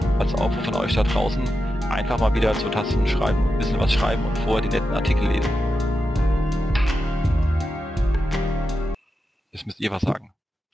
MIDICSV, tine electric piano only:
0, 0, Header, 1, 2, 480
1, 0, Start_track
1, 0, Key_signature, -5, "minor"
1, 0, Tempo, 722892
1, 249, Time_signature, 4, 2, 24, 8
1, 5940, End_track
2, 0, Start_track
2, 0, Title_t, "Tine electric piano"
2, 0, Program_c, 0, 4
2, 0, Control_c, 0, 64, 127
2, 0, Note_on_c, 0, 51, 67
2, 6, Note_on_c, 0, 56, 63
2, 18, Control_c, 0, 64, 0
2, 18, Note_on_c, 0, 58, 64
2, 31, Note_on_c, 0, 65, 80
2, 151, Control_c, 0, 64, 127
2, 1421, Note_off_c, 0, 56, 0
2, 1427, Note_off_c, 0, 58, 0
2, 1433, Note_off_c, 0, 65, 0
2, 1452, Note_on_c, 0, 70, 65
2, 1456, Note_on_c, 0, 61, 55
2, 1565, Note_off_c, 0, 70, 0
2, 1567, Note_off_c, 0, 61, 0
2, 1572, Note_on_c, 0, 68, 70
2, 1576, Note_on_c, 0, 60, 59
2, 1684, Note_off_c, 0, 68, 0
2, 1686, Note_off_c, 0, 60, 0
2, 1693, Note_on_c, 0, 65, 73
2, 1697, Note_on_c, 0, 56, 63
2, 1805, Note_off_c, 0, 65, 0
2, 1807, Note_off_c, 0, 56, 0
2, 1814, Note_on_c, 0, 66, 68
2, 1817, Note_on_c, 0, 58, 58
2, 1895, Note_off_c, 0, 51, 0
2, 1926, Note_off_c, 0, 66, 0
2, 1927, Note_off_c, 0, 58, 0
2, 1933, Note_on_c, 0, 63, 65
2, 1936, Note_on_c, 0, 54, 56
2, 2045, Note_off_c, 0, 63, 0
2, 2047, Note_off_c, 0, 54, 0
2, 2053, Note_on_c, 0, 61, 63
2, 2056, Note_on_c, 0, 53, 54
2, 2153, Note_on_c, 0, 50, 71
2, 2166, Note_on_c, 0, 56, 63
2, 2177, Note_on_c, 0, 58, 63
2, 2178, Control_c, 0, 64, 0
2, 2189, Note_on_c, 0, 65, 81
2, 2279, Note_off_c, 0, 61, 0
2, 2281, Note_off_c, 0, 53, 0
2, 2312, Control_c, 0, 64, 127
2, 2873, Note_off_c, 0, 56, 0
2, 2879, Note_off_c, 0, 58, 0
2, 2885, Note_off_c, 0, 65, 0
2, 2894, Note_on_c, 0, 77, 65
2, 2898, Note_on_c, 0, 68, 54
2, 3006, Note_off_c, 0, 77, 0
2, 3008, Note_off_c, 0, 68, 0
2, 3014, Note_on_c, 0, 74, 66
2, 3017, Note_on_c, 0, 65, 55
2, 3125, Note_off_c, 0, 74, 0
2, 3127, Note_off_c, 0, 65, 0
2, 3133, Note_on_c, 0, 72, 75
2, 3245, Note_off_c, 0, 72, 0
2, 3255, Note_on_c, 0, 70, 76
2, 3258, Note_on_c, 0, 62, 59
2, 3366, Note_off_c, 0, 70, 0
2, 3368, Note_off_c, 0, 62, 0
2, 3373, Note_on_c, 0, 68, 69
2, 3378, Note_on_c, 0, 60, 60
2, 3485, Note_off_c, 0, 68, 0
2, 3487, Note_off_c, 0, 60, 0
2, 3494, Note_on_c, 0, 65, 63
2, 3498, Note_on_c, 0, 56, 50
2, 3574, Note_off_c, 0, 50, 0
2, 3602, Note_off_c, 0, 56, 0
2, 3603, Note_on_c, 0, 50, 76
2, 3610, Note_on_c, 0, 56, 71
2, 3614, Note_off_c, 0, 65, 0
2, 3616, Note_on_c, 0, 58, 71
2, 3618, Control_c, 0, 64, 0
2, 3622, Note_on_c, 0, 65, 85
2, 3744, Control_c, 0, 64, 127
2, 4075, Note_on_c, 0, 51, 75
2, 4086, Note_off_c, 0, 50, 0
2, 4086, Note_on_c, 0, 55, 67
2, 4089, Note_off_c, 0, 56, 0
2, 4092, Note_off_c, 0, 58, 0
2, 4095, Note_off_c, 0, 65, 0
2, 4099, Control_c, 0, 64, 0
2, 4099, Note_on_c, 0, 61, 67
2, 4111, Note_on_c, 0, 65, 82
2, 4227, Control_c, 0, 64, 127
2, 5495, Note_off_c, 0, 51, 0
2, 5501, Note_off_c, 0, 55, 0
2, 5507, Note_off_c, 0, 61, 0
2, 5513, Note_off_c, 0, 65, 0
2, 5522, Note_on_c, 0, 51, 59
2, 5529, Note_on_c, 0, 55, 56
2, 5535, Note_on_c, 0, 61, 54
2, 5541, Note_on_c, 0, 67, 62
2, 5940, Note_off_c, 0, 51, 0
2, 5940, Note_off_c, 0, 55, 0
2, 5940, Note_off_c, 0, 61, 0
2, 5940, Note_off_c, 0, 67, 0
2, 5940, End_track
0, 0, End_of_file